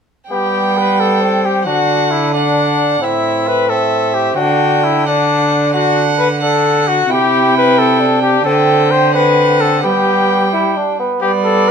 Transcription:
0.30 G3 B3 G4 G5
0.78 B4
1.00 A4
1.21 C4
1.45 G4
1.65 D3 D4 F#4 F#5
2.11 E4
2.34 D4 F#5
3.02 A2 C4 E4 E5
3.48 B4
3.69 C4 A4 E5
4.14 G4
4.36 D3 D4 F#4 G5
4.84 E4
5.06 D4 F#5
5.73 D4 F#4 F#5
6.18 B4
6.42 D4 A4 F#5
6.88 F#4
7.09 C3 E4 G4 G5
7.58 B4
7.79 A4
8.00 D4
8.22 G4
8.45 D3 C4 A4 G5
8.91 C5
9.14 C4 B4 F#5
9.61 A4
9.83 G3 B3 G4 G5
10.53 E4
10.76 D4
10.99 B3
11.21 G3 B3 G4 D5
11.44 A4

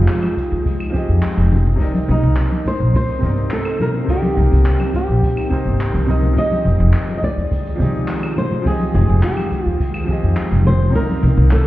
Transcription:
Already playing: F3 G#3 C4 D#4 F4 G4 G#4 D#5 G5
0.08 clap, open hi-hat, shaker
0.22 open hi-hat, high conga, claves
0.37 kick, shaker
0.52 D#2, shaker
0.66 kick, open hi-hat, shaker
0.80 open hi-hat, claves
0.90 F3 C4 G4
0.94 G#4 D#5, kick, shaker
1.09 F2, shaker
1.22 clap, open hi-hat, shaker
1.37 F1, open hi-hat, shaker
1.52 high conga, low conga, shaker
1.66 low conga, shaker
1.75 C3 C4
1.80 A#3 C4 D#4 A#4 D5, kick, open hi-hat, shaker
1.94 open hi-hat, high conga, shaker
2.08 C2 D#4, low conga, shaker
2.23 C2, shaker
2.36 clap, open hi-hat, shaker
2.51 open hi-hat, high conga
2.65 C5, kick, shaker
2.80 A#1, shaker
2.94 C5, kick, open hi-hat, shaker
3.08 open hi-hat
3.19 C3 C4
3.23 G1 D#4 A#4 D5, kick, shaker
3.37 shaker
3.51 A4, clap, open hi-hat, shaker
3.65 open hi-hat, claves, shaker
3.80 A#4, high conga, low conga, shaker
3.94 low conga, shaker
4.04 C3 C4
4.08 D#4 G4 A#4 D5, kick, open hi-hat, shaker
4.22 open hi-hat, high conga, shaker
4.37 C2, low conga, shaker
4.52 C2, open hi-hat, shaker
4.66 clap, open hi-hat, shaker
4.80 open hi-hat, high conga, claves, shaker
4.94 G4, kick, shaker
5.09 A#1, shaker
5.23 kick, open hi-hat, shaker
5.37 open hi-hat, claves, shaker
5.49 C3 C4 D#4 A#4, kick, shaker
5.53 C5
5.65 G1, shaker
5.80 clap, open hi-hat, shaker
5.94 C2, open hi-hat, shaker
6.06 C3 C4 D#4 A#4, high conga, low conga, shaker
6.11 D#5
6.23 low conga, shaker
6.33 D#3 F3 C4, open hi-hat
6.37 G#3 D#4 F4 G4 G#4 D#5, kick, shaker
6.52 open hi-hat, high conga, shaker
6.65 F1, low conga, shaker
6.80 F1, shaker
6.93 clap, open hi-hat, shaker
7.09 open hi-hat, high conga
7.17 D#5
7.23 D5, kick, shaker
7.37 D#2, shaker
7.51 kick, open hi-hat, shaker
7.66 open hi-hat
7.76 F3 C4
7.80 C2 D#4 G4 G#4, kick, shaker
7.95 shaker
8.08 clap, open hi-hat, shaker
8.23 open hi-hat, claves, shaker
8.37 C5, high conga, low conga, shaker
8.51 low conga, shaker
8.62 F3 C4 G4, kick
8.66 G#3 G#4 D#5, open hi-hat, shaker
8.80 open hi-hat, high conga, shaker
8.94 F1 G#4, low conga, shaker
9.09 F1, shaker
9.23 G4, clap, open hi-hat, shaker
9.37 open hi-hat, high conga, claves
9.51 kick, shaker
9.65 D#2 F4, shaker
9.80 kick, open hi-hat, shaker
9.94 open hi-hat, claves
10.04 F3 C4 G4
10.08 G#4 D#5, kick, shaker
10.23 F2, shaker
10.37 clap, open hi-hat, shaker
10.51 F1, open hi-hat, shaker
10.65 C5, high conga, low conga, shaker
10.80 low conga, shaker
10.90 C3 C4 D#4
10.94 C3 A#3 A#4 D5, kick, open hi-hat, shaker
11.09 open hi-hat, high conga, shaker
11.23 C2, low conga, shaker
11.37 C2, shaker
11.51 A4, clap, open hi-hat, shaker

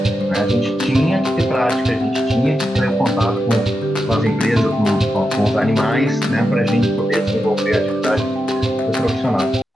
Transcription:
Already playing: G3 D5
0.05 C5, shekere
0.21 G3 C5
0.34 D4 B4, clap, shekere
0.49 G4 D5, shekere
0.66 D4, clap
0.79 C4, clap, shekere
0.95 C4 E5, clap, shekere
1.10 E5 G5
1.25 G4 G5 C6, clap, shekere
1.40 C5, clap, shekere
1.55 E5
1.70 C4 G5, clap, shekere
1.85 F#5, clap, shekere
2.00 C4 F#5
2.15 G4 E5, clap, shekere
2.30 C5 G5, shekere
2.45 G4, clap
2.60 G3, clap, shekere
2.75 G3 B4, shekere
2.90 B4 D5
3.06 D4 G5, clap, shekere
3.20 G4, shekere
3.37 B4
3.51 G3 D5, clap, shekere
3.66 G4, shekere
3.82 D3 G4
3.96 D3 F#4, clap, shekere
4.11 D4 A4, shekere
4.27 A3, clap
4.41 C4, clap, shekere
4.56 C4 E5, shekere
4.71 E5 G5
4.85 G4 G5 C6, clap, shekere
5.01 C5, shekere
5.16 E5
5.31 C4 G5, clap, shekere
5.46 G4, shekere
5.62 D3 G4
5.76 D3 F#4, clap, shekere
5.92 D4 A4
6.07 A3, clap
6.22 G3, clap, shekere
6.38 G3 B4
6.53 B4 D5
6.67 D4 D5 G5, clap, shekere
6.82 G4, shekere
6.98 B4
7.12 G3 D5, clap, shekere
7.27 C5, shekere
7.44 G3 C5
7.57 D4 B4, clap, shekere
7.73 G4 D5, shekere
7.89 D4, clap
8.03 C4, clap, shekere
8.17 C4 E5, shekere
8.36 G5
8.48 G4 G5 C6, clap, shekere
8.63 C5, clap, shekere
8.79 E5, clap
8.93 C4 G5, clap, shekere
9.08 F#5, clap, shekere
9.24 C4 F#5, clap
9.39 G4 E5, clap, shekere
9.53 C5 G5, shekere

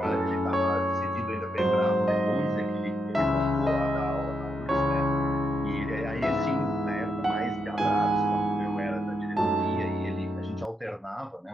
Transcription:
0.03 F#2 A3 C#4 E4 A4
0.53 C#5
1.58 G#2 F#3 C4 D#4 C5
2.08 D#5
3.15 C#2 E3 C#4 E4 E5
3.67 D#5
4.69 C#2 E3 C#4 E4 C#5
6.22 G#2 E3 B3 E4 E5
7.24 F#5
7.78 G#2 E3 B3 E4 G#5
9.37 F#2 F#3 A3 D#4 A5

